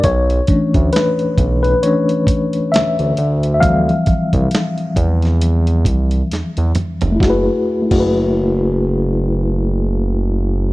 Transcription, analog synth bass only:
X:1
M:4/4
L:1/16
Q:"Swing 16ths" 1/4=67
K:F#m
V:1 name="Analog synth bass" clef=bass
B,,,2 z D,, z2 B,,,2 z4 D,, D,, D,,2- | D,,2 z =C,, z2 E,,4 C,,2 E,, E,, z =F,,, | F,,, z2 F,,,12- F,,, |]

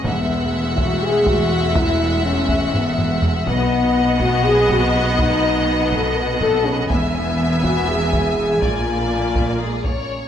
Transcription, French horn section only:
X:1
M:7/8
L:1/8
Q:1/4=122
K:E
V:1 name="French horn section"
B,3 F G F2 | E2 C2 B,2 z | B,3 F G F2 | D3 A B A C |
B,3 F G3 | ^E4 G, C2 |]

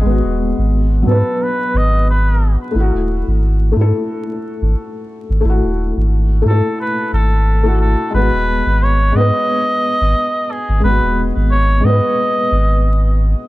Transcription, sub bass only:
X:1
M:4/4
L:1/16
Q:"Swing 16ths" 1/4=89
K:G#phr
V:1 name="Sub bass" clef=bass
G,,, D,,,2 G,,,3 G,, z3 G,,,4- G,,, z | G,,, D,,,2 G,,,3 G,, z4 G,,, z3 G,,, | G,,, D,,,2 G,,,3 G,, z3 G,,,4- G,,, z | G,,, D,,,2 G,,,3 G,, z4 G,,, z3 G,,, |
G,,, D,,,2 G,,,3 G,, z3 G,,,4- G,,, z |]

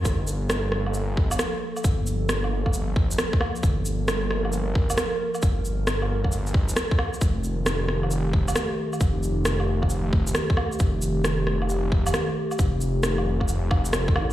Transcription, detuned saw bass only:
X:1
M:4/4
L:1/16
Q:"Swing 16ths" 1/4=134
K:Gm
V:1 name="Detuned saw bass" clef=bass
G,,,12 z4 | G,,,12 z4 | G,,,12 z4 | G,,,12 z4 |
F,,,12 z4 | F,,,12 z4 | F,,,12 z4 | F,,,12- F,,, E,,, A,,,2 |]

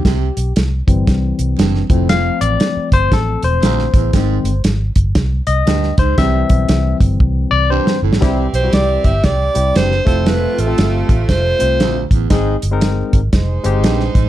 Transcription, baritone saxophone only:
X:1
M:4/4
L:1/8
Q:"Swing" 1/4=118
K:C
V:1 name="Baritone saxophone" clef=bass
C, z4 z G,, A,, | F,, z4 z D,, E,, | _A,, z4 z G,, A,, | C, z4 z G,, A,, |
C, z4 z G,, A,, | F,, z4 z D,, E,, | _A,, z4 z G,, A,, |]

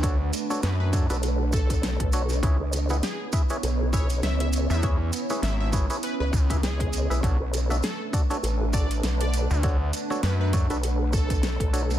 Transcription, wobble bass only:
X:1
M:4/4
L:1/16
Q:"Swing 16ths" 1/4=100
K:Bdor
V:1 name="Wobble bass" clef=bass
z6 z B,,,6 B,,,3 | z C,,3 z4 B,,,4 C,,3 z | z8 z C,, z2 C,,3 B,,, | z B,,,3 z4 A,,,4 B,,,3 z |
z6 z B,,,6 B,,,3 |]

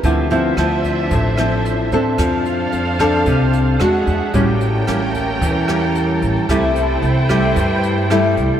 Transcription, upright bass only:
X:1
M:4/4
L:1/16
Q:1/4=112
K:C
V:1 name="Upright bass" clef=bass
D,,4 D,,4 A,,,6 E,, z | F,,4 F,,4 C,,4 E,,2 E,, z | A,,,4 A,,,4 E,,6 A,,, z | C,,4 C,,4 G,,6 C,, z |]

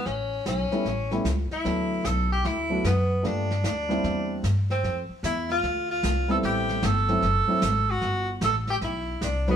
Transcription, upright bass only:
X:1
M:4/4
L:1/8
Q:"Swing" 1/4=151
K:Dmix
V:1 name="Upright bass" clef=bass
A,,,2 B,,, z A,,,2 ^C,, z | D,,2 B,,,2 D,,2 F,,2 | G,,2 D,,2 E,,2 G,,2 | =F,, z E,,2 D,,2 C,,2 |
A,,,2 G,,,2 F,,, z ^G,,,2 | G,,,2 A,,,2 B,,,2 C,,2 |]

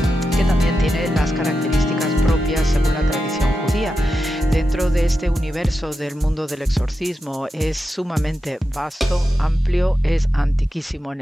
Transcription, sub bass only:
X:1
M:4/4
L:1/16
Q:"Swing 16ths" 1/4=107
K:Fm
V:1 name="Sub bass" clef=bass
z2 F,,,2 z F,,, z2 F,,, z3 F,,, z2 F,,,- | F,,, z F,,,2 z F,,, z2 F,,, z3 F,,, z2 F,,,- | F,,, z F,,,2 z F,,, z2 F,,, z3 F,,, z2 F,,, | z16 |
F,,,12 z4 |]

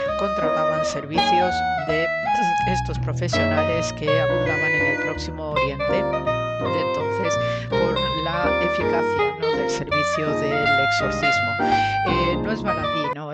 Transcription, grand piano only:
X:1
M:3/4
L:1/8
Q:"Swing" 1/4=165
K:F#mix
V:1 name="Grand piano"
z2 [B,EAc]3 z | [A,DGc]3 z3 | z6 | [A,DGc]3 z2 [=D^D^EB]- |
[=D^D^EB]2 [=D_E=FB]3 z | [K:Cm] z2 [G,CFB]3 z | [G,CFB]4- [G,CFB] z | [A,DGc] z3 [G,CFB] z |
[F,B,EA] z3 [G,CFB] z | z2 [F,B,EA]3 z | [E,A,DG] z2 [F,B,EG] z2 | [=E,=A,DG] [F,B,_E_A]4 z |]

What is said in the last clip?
contrataban servicios de estos profesionales que abundaban en el próximo Oriente de entonces por la eficacia ¿no? del servicio del exorcismo. Eh, no es baladí ¿no?